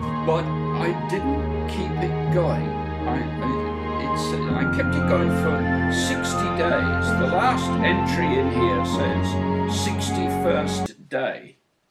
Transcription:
0.01 felt piano D#2, double bass section D#2, cello section D#2, harp D#3, viola section D#4, violin section G#4, flute section C6
0.39 felt piano D#3, viola section D#4, violin section G#4, harp G#4
0.77 felt piano G#3, harp F#4, flute section A#5
1.14 double bass section D#2, cello section D#2, felt piano D#3, harp G#4, flute section G#5
1.52 viola section D#4, felt piano G#4, violin section G#4, harp A#4
1.89 felt piano D#3, harp G#4, flute section F#5
2.26 double bass section D#2, cello section D#2, felt piano D#2, harp D#3, flute section G#5
2.63 felt piano G#3, viola section D#4, harp D#4, violin section G#4
3.00 felt piano D#3, harp C#4
3.37 cello section D#2, double bass section D#2, felt piano G#3, harp G#4, flute section C6
3.74 viola section D#4, felt piano G#4, violin section G#4, harp A#4
4.12 felt piano D#3, harp G#4
4.47 double bass section F1, harp F2, cello section F2, felt piano F2, flute section F6
4.85 felt piano C3, viola section C4, harp F4, violin section F4 A4
5.03 flute section D#6
5.21 felt piano A3, harp D#4, flute section F6
5.58 double bass section F1, cello section F2, felt piano C3, harp F4, flute section A6
5.96 viola section C4, felt piano F4, violin section F4 A4, harp A4
6.15 flute section F6
6.31 felt piano C3, harp F4, flute section D#6
6.69 double bass section F1, harp F2, felt piano F2, cello section F2, flute section F6
7.07 felt piano A3, harp C4, viola section C4, violin section F4 A4
7.43 felt piano C3, harp A#3, flute section C6
7.80 double bass section F1, cello section F2, felt piano A3, harp F4, flute section A5
8.18 viola section C4, felt piano F4, violin section F4 A4, harp A4
8.53 felt piano C3, harp F4, flute section C6
8.91 double bass section F#1, cello section F#2, felt piano F#2, harp F#2, viola section G#3, violin section C#4 G#4, flute section A#5
9.31 felt piano C#3, viola section G#3, violin section C#4 G#4, harp G#4
9.68 felt piano G#3, harp F#4, flute section G#5
10.07 double bass section F#1, cello section F#2, felt piano C#3, harp G#4, flute section F#5
10.45 viola section G#3, violin section C#4 G#4, felt piano G#4, harp A#4

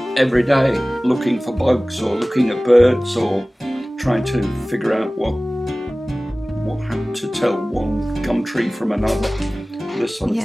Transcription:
Already playing: steel-string acoustic guitar A#3 D4 F4 A4
0.05 alto flute G4
0.19 alto flute A4
0.32 upright bass C2, alto flute A#4
0.74 steel-string acoustic guitar A#3 C4 D#4 G4
1.13 steel-string acoustic guitar A#3 C4 D#4 G4, alto flute D4
1.36 alto flute D#4
1.57 upright bass F2
1.98 steel-string acoustic guitar A3 C4 D#4 F4, alto flute A4
2.38 steel-string acoustic guitar A3 C4 D#4 F4, alto flute G4
2.79 upright bass G2, alto flute F4
3.19 steel-string acoustic guitar G3 A#3 D4 F4
3.60 steel-string acoustic guitar G3 A#3 D4 F4, alto flute C4
3.81 alto flute D4
4.02 upright bass C2, alto flute D#4
4.23 alto flute G4
4.42 steel-string acoustic guitar G3 A#3 C4 D#4, alto flute F4
4.64 alto flute G4
4.84 steel-string acoustic guitar G3 A#3 C4 D#4, alto flute A4
5.04 alto flute G4
5.24 upright bass D2, alto flute F#4
5.67 steel-string acoustic guitar F#3 A3 C4 D4
5.87 upright bass D2, alto flute D#4
6.08 upright bass C2, steel-string acoustic guitar F#3 A3 C4 D4, alto flute D4
6.28 upright bass A1, alto flute D#4
6.49 upright bass A1
6.91 steel-string acoustic guitar G3 A3 C4 D#4, alto flute G4
7.05 alto flute G4
7.19 alto flute G4
7.33 steel-string acoustic guitar G3 A3 C4 D#4, alto flute F4
7.73 upright bass F#1, alto flute D4
8.15 steel-string acoustic guitar F#3 A3 C4 D4
8.55 steel-string acoustic guitar F#3 A3 C4 D4
8.78 alto flute A4
8.97 upright bass G1, alto flute G4
9.38 steel-string acoustic guitar F3 G3 B3 D4, alto flute D4
9.52 alto flute D4
9.67 alto flute D4
9.79 steel-string acoustic guitar F3 G3 B3 D4, alto flute F4
9.93 alto flute G4
10.07 alto flute A4
10.21 upright bass C2, alto flute A#4

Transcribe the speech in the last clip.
every day, looking for bugs or looking at birds or trying to figure out what what how to tell one gum tree from another, this sort of Yeah.